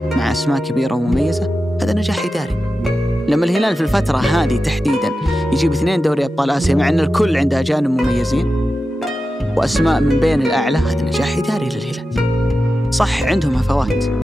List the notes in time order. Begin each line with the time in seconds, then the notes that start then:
Already playing: D#2 D#3 C#4 F4 F#4 C5 D#5
0.11 A#4
1.07 F3 F4
1.12 F2 G4
1.16 G#4 D#5
2.17 C5
2.50 G#1
2.79 A#3 F4
2.84 A#1 G#4 C#5
2.89 A#4 C#5
3.55 D#5
3.88 G#1
4.20 G#1 G#3 D#4 F#4 C#5
4.25 G#4 B4
4.88 A#4
4.93 B4
5.21 D#3 D#4
5.26 D#2 F4 A#4
5.30 F#4 C#5
6.58 F3 F4
6.64 F2 G4
6.68 G#4 D5
6.77 D#5
7.99 G#1 B4
8.04 C5
8.31 A#3 F4
8.36 A#1 G#4
8.41 C#4 C5
9.02 F5
9.07 D#5
9.40 G#1
9.73 G#1 G#3 D#4 F#4 C#5
9.77 B3 G#4
10.10 B4
10.45 A#4
10.73 D#3 A#3
10.78 D#2 F4
10.82 F#4 C#5
11.14 G#4
12.11 A#2 A#3
12.16 A#1 C#4 A#4
12.20 G#4 C5
12.50 A#2
12.85 A#1
13.19 C#2 C5
13.54 F#1
13.83 G#3 D#4
13.88 G#1 F#4 B4
13.93 B3 G#4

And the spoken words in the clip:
مع أسماء كبيرة ومميزة هذا نجاح إداري. لما الهلال في الفترة هذه تحديدا يجيب اثنين دوري أبطال آسيا مع أن الكل عنده أجانب مميزين وأسماء من بين الأعلى هذا نجاح إداري للهلال. صح عندهم هفوات